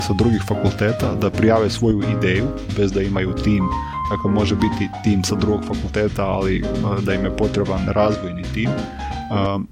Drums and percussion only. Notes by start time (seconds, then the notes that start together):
0.19 kick, ride
0.32 hi-hat pedal
0.65 snare, hi-hat pedal
0.76 snare
0.87 snare
0.99 brush sweep, snare
1.33 snare, hi-hat pedal
1.55 snare
1.67 snare
2.01 brush sweep, snare
2.35 snare, hi-hat pedal
2.57 snare
2.69 snare, hi-hat pedal
2.91 snare
3.03 brush sweep, snare
3.37 snare, hi-hat pedal
3.71 snare
4.05 brush sweep, snare
4.38 snare, hi-hat pedal
4.59 kick, snare
4.72 snare, hi-hat pedal
4.93 snare
5.05 brush sweep, snare
5.39 snare
5.73 snare, hi-hat pedal
5.95 snare
6.07 brush sweep, snare
6.41 snare, hi-hat pedal
6.62 snare
6.74 snare, hi-hat pedal
6.96 snare
7.09 brush sweep, snare
7.30 kick
7.43 snare, hi-hat pedal
7.64 snare
7.76 snare
8.10 brush sweep, snare
8.43 snare, hi-hat pedal
8.65 snare
8.77 snare, hi-hat pedal
8.99 snare
9.11 brush sweep, snare